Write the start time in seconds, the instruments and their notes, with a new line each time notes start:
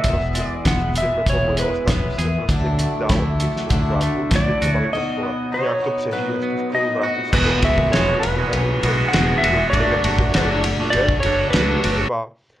Already playing: clean electric guitar E3, electric slide guitar E5
0.03 fingered electric bass E1, clean electric guitar E2, twelve-string acoustic guitar E2 B2 E3 B3, tonewheel organ E4 G#4 B4 E5, kick, closed hi-hat
0.07 twelve-string acoustic guitar E4 G#4
0.34 clean electric guitar G#3, closed hi-hat
0.48 electric slide guitar D5
0.65 fingered electric bass E1, twelve-string acoustic guitar E3 B3 E4, clean electric guitar B3, electric slide guitar F#5, kick, snare, closed hi-hat
0.69 twelve-string acoustic guitar G#4
0.95 clean electric guitar G#3, twelve-string acoustic guitar B3 E4 G#4, electric slide guitar E5, closed hi-hat
1.00 twelve-string acoustic guitar E3
1.26 fingered electric bass E1, twelve-string acoustic guitar E2 B2 E3 B3 E4, clean electric guitar E3, electric slide guitar C#5, kick, closed hi-hat
1.31 twelve-string acoustic guitar G#4
1.57 clean electric guitar G#3, electric slide guitar B4, closed hi-hat
1.87 fingered electric bass E1, twelve-string acoustic guitar E3 B3 E4, clean electric guitar B3, kick, snare, closed hi-hat
1.91 twelve-string acoustic guitar G#4
2.18 fingered electric bass E2, twelve-string acoustic guitar E3 B3 E4 G#4, clean electric guitar G#4, closed hi-hat
2.48 fingered electric bass D2, clean electric guitar D3, twelve-string acoustic guitar D3 F#3 A3 D4 E4, tonewheel organ F#4 A4, kick, closed hi-hat
2.52 tonewheel organ E4 D5
2.79 clean electric guitar A3, closed hi-hat
3.09 fingered electric bass D2, twelve-string acoustic guitar F#3 A3 D4 E4, clean electric guitar E4, kick, snare, closed hi-hat
3.40 clean electric guitar A3, closed hi-hat
3.56 snare
3.69 fingered electric bass D2, twelve-string acoustic guitar D3 F#3 A3 D4 E4, clean electric guitar D3, kick, closed hi-hat
4.01 clean electric guitar A3, closed hi-hat
4.31 fingered electric bass D2, twelve-string acoustic guitar F#3 A3 D4 E4, clean electric guitar E4, kick, snare, closed hi-hat
4.36 electric slide guitar D5
4.61 fingered electric bass D2, twelve-string acoustic guitar A3 D4 E4, clean electric guitar F#4, closed hi-hat
4.75 electric slide guitar C#5
4.92 clean electric guitar B2, twelve-string acoustic guitar B2 F#3 B3 D#4 F#4, tonewheel organ D#4 F#4 B4, electric slide guitar D#5
5.23 clean electric guitar B3
5.52 twelve-string acoustic guitar F#3 B3 D#4 F#4, clean electric guitar D#4, electric slide guitar C#5
5.81 clean electric guitar B3, twelve-string acoustic guitar D#4 F#4
5.85 twelve-string acoustic guitar B3
6.11 twelve-string acoustic guitar B2 F#3 B3 D#4 F#4, clean electric guitar F#3, electric slide guitar B4
6.43 clean electric guitar B3
6.72 twelve-string acoustic guitar F#3 B3 D#4, clean electric guitar D#4, electric slide guitar D#5
6.76 twelve-string acoustic guitar F#4
7.01 tonewheel organ A3 B3, twelve-string acoustic guitar D#4 F#4, clean electric guitar F#4
7.05 twelve-string acoustic guitar B3, tonewheel organ C4 D4
7.12 tonewheel organ E4 F4
7.17 tonewheel organ G4 A4
7.23 tonewheel organ B4 C5
7.29 twelve-string acoustic guitar E2, tonewheel organ E4 F#4 G#4 B4 D5
7.33 fingered electric bass E1, clean electric guitar E2 B2 E3 G#3 B3 F#4, twelve-string acoustic guitar B2 F#3 G#3 B3 F#4, electric slide guitar B4, kick, crash
7.62 fingered electric bass C#2, clean electric guitar E3 G#3 B3 F#4, twelve-string acoustic guitar F#3 G#3 F#4, electric slide guitar E5, kick, ride
7.78 kick
7.92 fingered electric bass E1, clean electric guitar E2 B2 E3 G#3 B3 F#4, twelve-string acoustic guitar F#3 G#3 B3, electric slide guitar C#5, snare, ride
7.97 twelve-string acoustic guitar F#4
8.09 clean electric guitar E3 G#3 B3 F#4
8.20 twelve-string acoustic guitar F#4, electric slide guitar B4, ride
8.24 fingered electric bass E1, twelve-string acoustic guitar F#3 G#3 B3, muted clean electric guitar stroke
8.38 clean electric guitar E3 G#3 B3 F#4
8.53 fingered electric bass B1, ride
8.82 fingered electric bass B1, clean electric guitar E3 G#3 B3 F#4, twelve-string acoustic guitar F#3 G#3 B3 F#4, ride
8.97 clean electric guitar E3 G#3 B3 F#4
9.08 clean electric guitar E2, twelve-string acoustic guitar F#3 G#3 B3, electric slide guitar F#5
9.13 fingered electric bass E1, clean electric guitar B2 E3 G#3 B3 F#4, twelve-string acoustic guitar F#4, snare, ride
9.27 clean electric guitar E3 G#3 B3 F#4
9.38 electric slide guitar E5
9.42 fingered electric bass E1, clean electric guitar E3 G#3 B3 F#4, ride
9.57 clean electric guitar E3 G#3 B3 F#4
9.70 fingered electric bass F#1, twelve-string acoustic guitar F#3 A3 D4 F#4, clean electric guitar F#3 A3, tonewheel organ A3 D4 F#4 A4, electric slide guitar D5, kick, ride
9.74 clean electric guitar D4 F#4
10.03 fingered electric bass F#1, clean electric guitar F#3 A3 D4 F#4, twelve-string acoustic guitar A3 D4 F#4, ride
10.19 kick
10.33 fingered electric bass F#1, twelve-string acoustic guitar F#3 A3 D4 F#4, clean electric guitar F#3 A3 D4 F#4, snare, ride
10.50 clean electric guitar A3 D4 F#4
10.63 twelve-string acoustic guitar A3 D4 F#4, muted clean electric guitar stroke, ride
10.80 clean electric guitar A3 D4 F#4
10.90 electric slide guitar D5, ride
10.94 fingered electric bass F#1
11.09 kick
11.20 twelve-string acoustic guitar D4 F#4, electric slide guitar C#5, ride
11.25 fingered electric bass F#1, clean electric guitar F#3 A3 D4 F#4, twelve-string acoustic guitar A3
11.39 clean electric guitar A3 D4 F#4
11.50 twelve-string acoustic guitar F#3 A3, clean electric guitar F#3 A3, electric slide guitar B4, snare, ride
11.55 fingered electric bass C#2, clean electric guitar D4 F#4, twelve-string acoustic guitar D4 F#4
11.67 clean electric guitar A3 D4 F#4
11.83 fingered electric bass F#1, clean electric guitar F#3 A3 D4 F#4, ride
11.99 clean electric guitar A3 D4 F#4